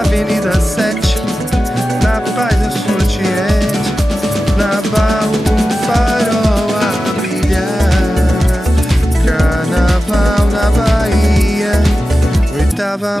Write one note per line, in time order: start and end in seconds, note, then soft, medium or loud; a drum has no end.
0.00 1.51 D2 medium
0.00 1.51 D3 medium
0.00 1.51 E4 medium
0.00 5.42 C#5 medium
0.00 5.42 F#5 medium
0.05 0.29 D5 medium
0.05 muted clean electric guitar stroke soft
0.05 kick loud
0.05 snare medium
0.05 clap medium
0.05 closed hi-hat medium
0.05 shaker medium
0.17 0.39 D4 medium
0.17 0.39 F#4 medium
0.17 0.40 A4 medium
0.17 0.40 C#5 medium
0.17 closed hi-hat soft
0.17 shaker soft
0.29 0.38 A3 medium
0.29 0.52 D5 medium
0.29 snare medium
0.29 open hi-hat medium
0.29 shaker medium
0.42 0.50 B3 medium
0.42 closed hi-hat medium
0.42 shaker medium
0.54 0.84 D4 medium
0.54 0.84 F#4 medium
0.54 0.84 A4 medium
0.54 0.84 C#5 medium
0.54 0.77 D5 medium
0.54 muted clean electric guitar stroke soft
0.54 kick loud
0.54 snare medium
0.54 clap medium
0.54 closed hi-hat medium
0.54 shaker medium
0.67 closed hi-hat medium
0.67 shaker medium
0.79 0.87 B3 medium
0.79 snare medium
0.79 open hi-hat medium
0.79 shaker medium
0.91 0.99 A3 medium
0.91 closed hi-hat medium
0.91 shaker medium
1.03 1.33 D4 loud
1.03 1.33 F#4 medium
1.03 1.33 A4 medium
1.03 1.33 C#5 loud
1.03 kick loud
1.03 snare medium
1.03 clap medium
1.03 closed hi-hat medium
1.03 shaker medium
1.16 1.24 A3 medium
1.16 closed hi-hat medium
1.16 shaker medium
1.28 muted clean electric guitar stroke soft
1.28 snare medium
1.28 open hi-hat medium
1.28 shaker medium
1.40 1.49 B3 medium
1.40 closed hi-hat medium
1.40 shaker medium
1.52 3.23 B2 medium
1.52 3.23 B3 medium
1.52 1.61 B3 loud
1.52 1.75 D4 medium
1.52 3.23 D4 medium
1.52 1.75 F#4 medium
1.52 1.75 B4 medium
1.52 1.75 C#5 medium
1.52 1.79 F#5 loud
1.52 kick loud
1.52 snare medium
1.52 closed hi-hat medium
1.52 shaker medium
1.65 closed hi-hat medium
1.65 shaker medium
1.77 2.03 G5 loud
1.77 muted clean electric guitar stroke soft
1.77 snare loud
1.77 open hi-hat medium
1.77 shaker soft
1.89 1.98 B3 medium
1.89 1.97 D4 medium
1.89 1.97 F#4 medium
1.89 1.97 B4 medium
1.89 1.97 C#5 medium
1.89 closed hi-hat medium
1.89 shaker medium
2.02 2.53 D4 medium
2.02 2.53 F#4 medium
2.02 2.53 B4 medium
2.02 2.53 C#5 medium
2.02 2.26 F#5 loud
2.02 muted clean electric guitar stroke soft
2.02 kick loud
2.02 snare loud
2.02 clap medium
2.02 closed hi-hat medium
2.02 shaker medium
2.14 closed hi-hat medium
2.14 shaker medium
2.27 2.35 A3 medium
2.27 2.38 F#5 loud
2.27 snare medium
2.27 open hi-hat medium
2.27 shaker medium
2.39 2.47 B3 medium
2.39 closed hi-hat medium
2.39 shaker medium
2.51 2.74 F#5 loud
2.51 muted clean electric guitar stroke soft
2.51 kick loud
2.51 snare loud
2.51 clap medium
2.51 closed hi-hat medium
2.51 shaker medium
2.63 closed hi-hat medium
2.63 shaker medium
2.76 2.84 B3 medium
2.76 snare medium
2.76 open hi-hat medium
2.76 shaker medium
2.88 2.96 A3 medium
2.88 3.23 D4 loud
2.88 3.23 F#4 medium
2.88 3.25 B4 medium
2.88 3.24 C#5 loud
2.88 closed hi-hat medium
2.88 shaker medium
3.00 muted clean electric guitar stroke soft
3.00 kick loud
3.00 snare medium
3.00 clap medium
3.00 closed hi-hat medium
3.00 shaker medium
3.13 closed hi-hat medium
3.13 shaker medium
3.25 5.44 D2 medium
3.25 6.41 D3 medium
3.25 3.33 B3 medium
3.25 3.64 D4 loud
3.25 5.44 E4 medium
3.25 3.64 F#4 medium
3.25 3.64 A4 medium
3.25 3.64 C#5 loud
3.25 snare loud
3.25 open hi-hat medium
3.25 shaker medium
3.37 3.45 C#4 medium
3.37 closed hi-hat medium
3.37 shaker medium
3.49 3.58 D4 medium
3.49 3.75 D5 loud
3.49 kick loud
3.49 snare loud
3.49 closed hi-hat medium
3.49 shaker medium
3.62 snare loud
3.62 closed hi-hat medium
3.62 shaker medium
3.74 3.96 D4 medium
3.74 3.96 F#4 medium
3.74 3.96 A4 medium
3.74 3.96 D5 medium
3.74 4.00 F#5 loud
3.74 muted clean electric guitar stroke soft
3.74 snare loud
3.74 open hi-hat medium
3.74 shaker medium
3.86 3.95 B3 medium
3.86 snare loud
3.86 closed hi-hat medium
3.86 shaker medium
3.99 4.22 D5 loud
3.99 muted clean electric guitar stroke soft
3.99 kick loud
3.99 snare loud
3.99 clap medium
3.99 closed hi-hat medium
3.99 shaker medium
4.11 4.33 D4 medium
4.11 4.33 F#4 medium
4.11 4.33 A4 medium
4.11 4.33 C#5 medium
4.11 snare loud
4.11 closed hi-hat medium
4.11 shaker soft
4.23 4.31 A3 medium
4.23 4.46 D5 medium
4.23 snare loud
4.23 open hi-hat medium
4.23 shaker medium
4.35 4.44 B3 medium
4.35 snare loud
4.35 closed hi-hat medium
4.35 shaker medium
4.48 4.77 D4 medium
4.48 4.77 F#4 medium
4.48 4.77 A4 medium
4.48 4.77 C#5 medium
4.48 4.71 D5 medium
4.48 muted clean electric guitar stroke soft
4.48 kick loud
4.48 snare loud
4.48 clap medium
4.48 closed hi-hat medium
4.48 shaker medium
4.60 snare loud
4.60 closed hi-hat medium
4.60 shaker medium
4.72 4.81 B3 medium
4.72 snare loud
4.72 open hi-hat medium
4.72 shaker medium
4.85 4.93 A3 medium
4.85 snare loud
4.85 closed hi-hat medium
4.85 shaker medium
4.97 5.26 D4 loud
4.97 5.26 F#4 loud
4.97 5.26 A4 loud
4.97 5.27 C#5 loud
4.97 kick loud
4.97 snare loud
4.97 clap medium
4.97 closed hi-hat medium
4.97 shaker medium
5.09 5.17 A3 medium
5.09 snare loud
5.09 closed hi-hat medium
5.09 shaker medium
5.22 muted clean electric guitar stroke soft
5.22 snare loud
5.22 open hi-hat medium
5.22 shaker medium
5.34 5.42 B3 medium
5.34 snare loud
5.34 closed hi-hat medium
5.34 shaker medium
5.46 6.44 G2 medium
5.46 6.44 B3 medium
5.46 5.68 D4 medium
5.46 5.54 D4 loud
5.46 5.68 F#4 medium
5.46 5.68 G4 medium
5.46 7.41 A4 medium
5.46 5.68 B4 medium
5.46 6.44 F#5 medium
5.46 5.72 F#5 loud
5.46 kick loud
5.46 snare loud
5.46 closed hi-hat medium
5.46 shaker medium
5.58 snare loud
5.58 closed hi-hat medium
5.58 shaker medium
5.71 5.97 G5 loud
5.71 muted clean electric guitar stroke soft
5.71 snare loud
5.71 open hi-hat medium
5.71 shaker soft
5.83 5.91 B3 medium
5.83 5.90 D4 medium
5.83 5.90 F#4 medium
5.83 5.90 G4 medium
5.83 5.91 B4 medium
5.83 snare loud
5.83 closed hi-hat medium
5.83 shaker medium
5.95 6.44 D4 medium
5.95 6.45 F#4 medium
5.95 6.45 G4 medium
5.95 6.45 B4 medium
5.95 6.19 E5 loud
5.95 muted clean electric guitar stroke soft
5.95 kick loud
5.95 snare loud
5.95 clap medium
5.95 closed hi-hat medium
5.95 shaker medium
6.08 snare loud
6.08 closed hi-hat medium
6.08 shaker medium
6.20 6.28 A3 medium
6.20 6.31 E5 loud
6.20 snare loud
6.20 open hi-hat medium
6.20 shaker medium
6.32 6.40 B3 medium
6.32 snare loud
6.32 closed hi-hat medium
6.32 shaker medium
6.44 7.42 A2 medium
6.44 7.42 E3 medium
6.44 7.42 B3 medium
6.44 6.67 E5 medium
6.44 7.42 E5 medium
6.44 muted clean electric guitar stroke soft
6.44 kick loud
6.44 snare loud
6.44 clap medium
6.44 closed hi-hat medium
6.44 shaker medium
6.57 snare loud
6.57 closed hi-hat medium
6.57 shaker medium
6.69 6.77 B3 medium
6.69 snare loud
6.69 open hi-hat medium
6.69 shaker medium
6.81 6.90 A3 medium
6.81 7.33 B3 loud
6.81 7.33 E4 loud
6.81 7.33 A4 medium
6.81 7.33 B4 loud
6.81 snare loud
6.81 closed hi-hat medium
6.81 shaker medium
6.93 muted clean electric guitar stroke soft
6.93 snare loud
6.93 clap medium
6.93 closed hi-hat medium
6.93 shaker medium
7.06 snare loud
7.06 closed hi-hat medium
7.06 shaker medium
7.18 7.26 B3 medium
7.18 open hi-hat medium
7.18 shaker medium
7.31 7.39 D4 medium
7.31 closed hi-hat medium
7.31 shaker medium
7.43 7.59 D2 loud
7.43 7.72 F#3 medium
7.43 7.72 A3 medium
7.43 7.72 C#4 medium
7.43 7.51 D4 medium
7.43 7.72 D4 medium
7.43 7.72 F#4 medium
7.43 7.62 F#4 medium
7.43 12.71 A4 medium
7.43 7.62 F#5 loud
7.43 12.71 F#5 medium
7.43 9.38 A5 medium
7.43 kick loud
7.43 closed hi-hat medium
7.43 crash loud
7.43 shaker medium
7.55 closed hi-hat medium
7.55 shaker medium
7.67 muted clean electric guitar stroke soft
7.67 open hi-hat medium
7.67 shaker soft
7.80 7.96 D2 loud
7.80 7.88 B3 medium
7.80 7.90 E4 medium
7.80 7.89 E5 medium
7.80 closed hi-hat medium
7.80 shaker medium
7.92 8.14 F#3 medium
7.92 8.14 A3 medium
7.92 8.14 C#4 medium
7.92 8.14 D4 medium
7.92 8.14 F#4 medium
7.92 8.11 F#4 medium
7.92 8.11 F#5 medium
7.92 muted clean electric guitar stroke soft
7.92 kick loud
7.92 snare loud
7.92 clap medium
7.92 clap loud
7.92 closed hi-hat medium
7.92 shaker medium
8.04 closed hi-hat medium
8.04 shaker medium
8.17 8.32 C#2 medium
8.17 8.25 A3 medium
8.17 8.26 D4 medium
8.17 8.26 D5 medium
8.17 open hi-hat medium
8.17 shaker medium
8.29 8.88 F#3 medium
8.29 8.88 A3 medium
8.29 8.37 B3 medium
8.29 8.88 C#4 medium
8.29 8.88 D4 medium
8.29 8.88 F#4 medium
8.29 closed hi-hat medium
8.29 shaker medium
8.41 8.51 E4 medium
8.41 8.51 E5 medium
8.41 muted clean electric guitar stroke soft
8.41 kick loud
8.41 clap medium
8.41 closed hi-hat medium
8.41 shaker medium
8.54 closed hi-hat medium
8.54 shaker medium
8.66 8.82 D2 loud
8.66 8.74 B3 medium
8.66 open hi-hat medium
8.66 shaker medium
8.78 8.86 A3 medium
8.78 8.88 D4 medium
8.78 8.87 D5 medium
8.78 closed hi-hat medium
8.78 shaker medium
8.90 9.16 D2 loud
8.90 9.00 F#4 medium
8.90 9.00 F#5 medium
8.90 kick loud
8.90 snare medium
8.90 clap medium
8.90 clap loud
8.90 closed hi-hat medium
8.90 shaker medium
9.03 9.11 A3 medium
9.03 closed hi-hat medium
9.03 shaker medium
9.15 9.31 A1 medium
9.15 9.25 E4 medium
9.15 9.24 E5 medium
9.15 muted clean electric guitar stroke soft
9.15 open hi-hat medium
9.15 shaker medium
9.27 9.36 B3 medium
9.27 closed hi-hat medium
9.27 shaker medium
9.39 9.55 B1 loud
9.39 9.84 F#3 medium
9.39 9.84 B3 medium
9.39 9.48 B3 loud
9.39 9.84 C#4 medium
9.39 9.84 D4 medium
9.39 9.59 D4 medium
9.39 9.84 F#4 loud
9.39 9.58 D5 loud
9.39 11.10 B5 medium
9.39 kick loud
9.39 closed hi-hat medium
9.39 shaker medium
9.52 closed hi-hat medium
9.52 shaker medium
9.64 muted clean electric guitar stroke soft
9.64 open hi-hat medium
9.64 shaker soft
9.77 9.92 B1 loud
9.77 9.85 B3 medium
9.77 9.86 D4 medium
9.77 9.86 D5 medium
9.77 closed hi-hat medium
9.77 shaker medium
9.89 10.08 E4 medium
9.89 10.07 E5 medium
9.89 muted clean electric guitar stroke soft
9.89 kick loud
9.89 snare loud
9.89 clap medium
9.89 clap loud
9.89 closed hi-hat medium
9.89 shaker medium
10.01 closed hi-hat medium
10.01 shaker medium
10.13 10.29 A1 loud
10.13 10.28 F#3 medium
10.13 10.22 A3 medium
10.13 10.28 B3 medium
10.13 10.28 C#4 medium
10.13 10.28 D4 medium
10.13 10.23 D4 medium
10.13 10.28 F#4 medium
10.13 10.23 D5 medium
10.13 open hi-hat medium
10.13 shaker medium
10.25 10.34 B3 medium
10.25 closed hi-hat medium
10.25 shaker medium
10.38 10.45 F#3 medium
10.38 10.45 B3 medium
10.38 10.45 C#4 medium
10.38 10.48 C#4 medium
10.38 10.45 D4 medium
10.38 10.45 F#4 medium
10.38 10.47 C#5 medium
10.38 muted clean electric guitar stroke soft
10.38 kick loud
10.38 clap medium
10.38 closed hi-hat medium
10.38 shaker medium
10.50 10.79 F#3 medium
10.50 10.80 B3 medium
10.50 10.80 C#4 medium
10.50 10.80 D4 medium
10.50 10.80 F#4 medium
10.50 closed hi-hat medium
10.50 shaker medium
10.63 10.78 B1 medium
10.63 10.71 B3 medium
10.63 open hi-hat medium
10.63 shaker medium
10.75 10.83 A3 medium
10.75 10.85 D4 medium
10.75 10.84 D5 medium
10.75 closed hi-hat medium
10.75 shaker medium
10.87 11.03 B1 medium
10.87 10.97 D4 medium
10.87 10.96 D5 medium
10.87 muted clean electric guitar stroke medium
10.87 kick loud
10.87 snare medium
10.87 clap medium
10.87 clap loud
10.87 closed hi-hat medium
10.87 shaker medium
10.99 11.10 F#3 medium
10.99 11.12 B3 medium
10.99 11.10 C#4 medium
10.99 11.10 D4 medium
10.99 11.10 F#4 loud
10.99 closed hi-hat medium
10.99 shaker medium
11.11 11.43 D2 loud
11.11 11.71 F#3 medium
11.11 11.71 A3 medium
11.11 11.20 B3 medium
11.11 11.71 C#4 medium
11.11 11.71 D4 medium
11.11 11.22 E4 medium
11.11 11.71 F#4 loud
11.11 11.21 E5 medium
11.11 12.71 A5 medium
11.11 open hi-hat medium
11.11 shaker medium
11.24 11.32 C#4 medium
11.24 closed hi-hat medium
11.24 shaker medium
11.36 11.44 D4 medium
11.36 11.56 F#4 medium
11.36 11.55 F#5 medium
11.36 kick loud
11.36 closed hi-hat medium
11.36 shaker medium
11.48 closed hi-hat medium
11.48 shaker medium
11.61 muted clean electric guitar stroke soft
11.61 open hi-hat medium
11.61 shaker soft
11.73 11.89 D2 loud
11.73 11.81 B3 medium
11.73 11.83 E4 medium
11.73 11.82 E5 medium
11.73 closed hi-hat medium
11.73 shaker medium
11.85 12.07 F#3 medium
11.85 12.07 A3 medium
11.85 12.07 C#4 medium
11.85 12.08 D4 medium
11.85 12.08 F#4 medium
11.85 12.05 F#4 medium
11.85 12.04 F#5 medium
11.85 muted clean electric guitar stroke soft
11.85 kick loud
11.85 snare loud
11.85 clap medium
11.85 clap loud
11.85 closed hi-hat medium
11.85 shaker medium
11.98 closed hi-hat medium
11.98 shaker medium
12.10 12.26 D2 loud
12.10 12.18 A3 medium
12.10 12.20 D4 medium
12.10 12.19 D5 medium
12.10 open hi-hat medium
12.10 shaker medium
12.22 12.71 F#3 medium
12.22 12.71 A3 medium
12.22 12.31 B3 medium
12.22 12.71 C#4 medium
12.22 12.71 D4 medium
12.22 12.71 F#4 medium
12.22 closed hi-hat medium
12.22 shaker medium
12.34 12.44 E4 medium
12.34 12.44 E5 medium
12.34 muted clean electric guitar stroke soft
12.34 kick loud
12.34 clap medium
12.34 closed hi-hat medium
12.34 shaker medium
12.47 closed hi-hat medium
12.47 shaker medium
12.59 12.71 C#2 medium
12.59 12.68 B3 medium
12.59 open hi-hat medium
12.59 shaker medium